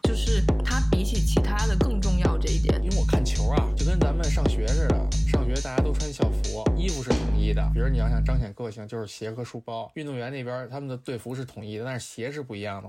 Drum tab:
HH |-o-o-o-o|-o-o-o-o|-o-o-o-o|-o-o-o-o|
SD |--------|--------|--------|--------|
BD |o-o-o-o-|o-o-o-o-|o-o-o-o-|o-o-o-o-|

HH |--------|--------|
SD |o-------|--------|
BD |o-------|--------|